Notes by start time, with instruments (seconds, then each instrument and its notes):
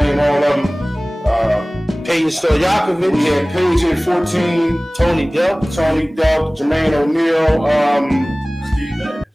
0.00 fingered electric bass B1, reed electric piano C#3 F#3 A3 F#4, harmonica B4, kick, closed hi-hat
0.21 harmonica D5
0.33 closed hi-hat
0.49 muted fingered electric bass stroke
0.63 fingered electric bass F#2, clean electric guitar B2 F#3 A3 D#4, snare, closed hi-hat
0.81 fingered electric bass B1, harmonica B4
0.94 clean electric guitar F#3 A3 D#4, harmonica A4, closed hi-hat
1.26 harmonica F#4, kick, closed hi-hat
1.43 fingered electric bass B1
1.56 clean electric guitar F#3 A3 D#4, closed hi-hat
1.74 fingered electric bass A1
1.88 clean electric guitar B2 F#3 A3 D#4, snare, closed hi-hat
2.19 closed hi-hat
2.49 fingered electric bass D#2, reed electric piano F#3 C#4 D#4 A4, kick, closed hi-hat
2.82 closed hi-hat
3.13 clean electric guitar B2 F#3 A3 D#4, fingered electric bass B2, harmonica B5, snare, closed hi-hat
3.29 fingered electric bass F#2
3.44 clean electric guitar F#3 A3 D#4, harmonica G#5, closed hi-hat
3.64 harmonica B5
3.75 kick, closed hi-hat
3.81 harmonica G#5
3.92 fingered electric bass D#2
3.96 harmonica F#5
4.06 clean electric guitar F#3 A3 D#4, harmonica D#5, closed hi-hat
4.23 fingered electric bass G#2
4.37 clean electric guitar B2 F#3 A3 D#4, snare, closed hi-hat
4.42 harmonica B4
4.69 fingered electric bass B1, closed hi-hat
4.98 fingered electric bass F#1, clean electric guitar F#2 E3 A#3 C#4, reed electric piano G#3 A#3 C#4 E4, horn section A#3 E4 F#4, kick, closed hi-hat
5.31 closed hi-hat
5.47 muted fingered electric bass stroke
5.61 fingered electric bass C#2, clean electric guitar F#2 E3 A#3 C#4, snare, closed hi-hat
5.78 fingered electric bass F#1
5.93 closed hi-hat
6.24 kick, closed hi-hat
6.41 fingered electric bass F#1
6.55 horn section A#3 E4 F#4, closed hi-hat
6.72 fingered electric bass E1
6.86 clean electric guitar F#2 E3 A#3 C#4, snare, closed hi-hat
7.17 closed hi-hat
7.48 fingered electric bass A#1, reed electric piano G#3 A#3 C#4 E4, horn section A#3 E4 G#4, kick, closed hi-hat
7.79 closed hi-hat
8.10 clean electric guitar F#2 E3 A#3 C#4, fingered electric bass F#2, harmonica A5, snare, closed hi-hat
8.28 fingered electric bass C#2
8.41 harmonica G#5, closed hi-hat
8.62 harmonica A5
8.72 harmonica G#5, kick, closed hi-hat
8.90 fingered electric bass A#1, harmonica F#5
9.03 reed electric piano G#3 A#3 C#4 D#4, horn section A#3 F#4, harmonica D#5, closed hi-hat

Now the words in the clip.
to name all of them. Uh, Peja Stojakovic, we had Peja at 14, Tony Delk. Tony Delk, Jermaine O'Neal, um, Steve Nash.